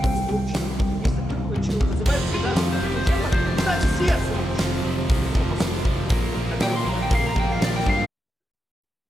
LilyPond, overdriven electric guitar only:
\new Staff \with { instrumentName = "Overdriven electric guitar" } { \clef bass \time 4/4 \key f \mixolydian \tempo 4 = 119 <c g>8 <c g>8 <c g>8 <c g>8 <c g>8 <c g>8 <c g>8 <c g>8 | <f, c f>8 <f, c f>8 <f, c f>8 <f, c f>8 <f, c f>8 <f, c f>8 <f, c f>8 <f, c f>8 | <f, c f>8 <f, c f>8 <f, c f>8 <f, c f>8 <f, c f>8 <f, c f>8 <f, c f>8 <f, c f>8 | <bes, f bes>8 <bes, f bes>8 <bes, f bes>8 <bes, f bes>8 <bes, f bes>8 <bes, f bes>8 <bes, f bes>8 <bes, f bes>8 | }